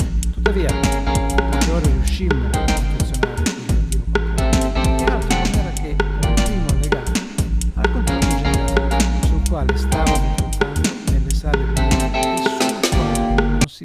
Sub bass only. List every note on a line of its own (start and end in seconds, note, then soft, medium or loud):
0.00 0.31 A#1 loud
0.37 0.88 A#1 medium
1.07 1.22 A#1 medium
1.30 1.81 A#1 loud
1.84 2.16 C2 loud
2.22 2.73 C2 medium
2.77 2.95 G1 medium
3.00 3.10 A#1 loud
3.37 3.44 D#2 loud
3.69 4.00 A1 loud
4.07 4.58 A1 medium
4.76 4.91 A1 medium
4.99 5.21 A1 loud
5.22 5.50 E1 medium
5.54 5.85 G1 loud
5.91 6.42 G1 medium
6.46 6.64 D1 loud
6.69 6.80 F1 loud
7.07 7.13 A#1 loud
7.38 7.69 A#1 loud
7.76 8.27 A#1 medium
8.45 8.60 A#1 medium
8.68 9.19 A#1 loud
9.23 9.54 C2 loud
9.61 10.12 C2 medium
10.15 10.34 G1 loud
10.38 10.49 A#1 loud
10.76 10.82 D#2 loud
11.08 11.39 A1 loud
11.45 11.96 A1 medium
12.92 13.23 G1 loud
13.30 13.64 G1 medium